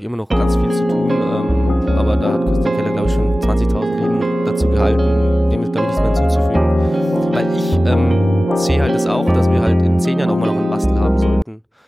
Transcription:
0.30 analog synth bass A#1, tine electric piano F3 A#3 C4 C#4 G#4, clean electric guitar A#3
0.70 clean electric guitar G#4
0.89 tine electric piano F3 A#3 C4 C#4 D#4
1.09 clean electric guitar C#4 G#4 C5
1.49 analog synth bass C2
1.67 tine electric piano F3 A#3 C4 C#4 G#4
1.87 analog synth bass C#2, clean electric guitar C#4
2.25 tine electric piano F3 A#3 C4 C#4 G4
2.46 analog synth bass G#1
2.65 clean electric guitar C#4 G#4 C5
3.04 analog synth bass A1
3.43 analog synth bass A#1, clean electric guitar A#3
3.82 clean electric guitar G#4
4.00 tine electric piano F3 A#3 C4 C#4 G#4
4.21 clean electric guitar C#4 G#4 C5
4.61 analog synth bass C#2
4.78 tine electric piano F3 A#3 C4 C#4 G#4
4.99 clean electric guitar C#4
5.77 clean electric guitar C#4 G#4 C5, tine electric piano C#5
5.97 analog synth bass G#1, tine electric piano D#5
6.16 analog synth bass D2, tine electric piano F5
6.36 tine electric piano C#5
6.54 analog synth bass D#2, clean electric guitar D#3, tine electric piano F3 A#3 C#4 D#4 G4
6.94 clean electric guitar C#4
7.12 tine electric piano F3 A#3 C#4 D#4 F4
7.33 clean electric guitar A#3 C#4 G4
7.72 analog synth bass F2
7.90 tine electric piano F3 A#3 C#4 D#4 A#4
8.11 analog synth bass G2, clean electric guitar A#3
8.48 tine electric piano F3 A#3 C#4 D#4 G4
8.69 analog synth bass D#2
8.89 clean electric guitar A#3 C#4 G4
9.26 analog synth bass F2, tine electric piano F3 G#3 C4 D#4 G4, clean electric guitar F3
9.66 analog synth bass F2, clean electric guitar F3
10.05 clean electric guitar D#4
10.24 tine electric piano F3 G#3 C4 D#4 F4
10.45 clean electric guitar G#3 D#4 G4
10.84 analog synth bass C2
11.02 tine electric piano F3 G3 C4 D#4 A#4
11.09 tine electric piano G#3
11.22 clean electric guitar G#3

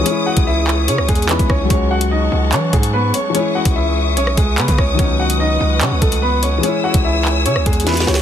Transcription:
Already playing: string section D#6
0.01 felt piano E3 G#3
0.06 felt piano C#4, grand piano C#4 C#5, string section G#4 C#5 C#6, closed hi-hat
0.11 felt piano E4
0.26 grand piano F#4 F#5
0.37 808-style bass C#2, kick, closed hi-hat
0.47 grand piano E4 E5
0.68 clap
0.88 808-style bass C#3, grand piano C#4 C#5, closed hi-hat
0.98 808-style bass C#2, cross-stick
1.09 808-style bass E2, grand piano G#3 G#4, kick, closed hi-hat
1.15 closed hi-hat
1.22 closed hi-hat
1.27 felt piano E3 G#3 C#4 D#4, grand piano B3 B4, clap, closed hi-hat
1.32 felt piano E4
1.39 808-style bass C#2, kick, closed hi-hat
1.50 808-style bass C#2, grand piano C#4 C#5, kick, cross-stick
1.65 felt piano F#3 G#3
1.70 808-style bass C#2, string section G#3 F#5 A5, grand piano C#4 C#5, felt piano C#4, kick, closed hi-hat
1.75 felt piano F#4
1.91 grand piano F#4 F#5
2.01 closed hi-hat
2.11 grand piano D#4 D#5
2.32 808-style bass C#2
2.52 808-style bass E3, grand piano C#4 C#5, clap, closed hi-hat
2.73 808-style bass G#2, grand piano G#3 G#4, kick, closed hi-hat
2.83 closed hi-hat
2.93 grand piano B3 B4
3.14 grand piano C#4 C#5, closed hi-hat
3.30 felt piano E3 G#3
3.35 felt piano C#4, grand piano C#4 C#5, string section E5 D#6, closed hi-hat
3.40 felt piano E4
3.55 grand piano F#4 F#5
3.65 808-style bass C#2, kick, closed hi-hat
3.76 grand piano E4 E5
4.17 808-style bass B1, grand piano C#4 C#5, closed hi-hat
4.27 cross-stick
4.37 808-style bass C#2, grand piano G#3 G#4, kick, closed hi-hat
4.58 808-style bass C#3, grand piano B3 B4, clap, closed hi-hat
4.68 808-style bass C#3, kick, closed hi-hat
4.78 808-style bass C#2, grand piano C#4 C#5, kick, cross-stick
4.94 felt piano D#3 F#3
4.99 808-style bass C#2, felt piano B3 C#4, grand piano C#4 C#5, string section B4 F#5, kick, closed hi-hat
5.04 felt piano D#4
5.20 grand piano F#4 F#5
5.30 closed hi-hat
5.40 grand piano D#4 D#5
5.61 808-style bass C#2
5.81 808-style bass C#3, grand piano C#4 C#5, clap, closed hi-hat
5.91 808-style bass C#2
6.02 808-style bass C#2, grand piano A3 A4, kick, closed hi-hat
6.12 closed hi-hat
6.22 grand piano B3 B4
6.43 grand piano C#4 C#5, closed hi-hat
6.58 felt piano E3 G#3
6.63 felt piano C#4, grand piano C#4 C#5, string section C#5 G#5 E6, closed hi-hat
6.68 felt piano E4
6.84 grand piano F#4 F#5
6.94 808-style bass C#2, kick, closed hi-hat
7.04 grand piano E4 E5
7.25 clap
7.46 808-style bass C#3, grand piano C#4 C#5, closed hi-hat
7.56 808-style bass C#2, cross-stick
7.66 808-style bass E2, grand piano G#3 G#4, kick, closed hi-hat
7.73 closed hi-hat
7.80 closed hi-hat
7.84 felt piano E3 G#3 C#4 D#4, grand piano B3 B4, snare, closed hi-hat
7.89 felt piano E4
7.94 snare, closed hi-hat
8.00 snare
8.07 808-style bass C#2, grand piano C#4 C#5, snare
8.14 snare

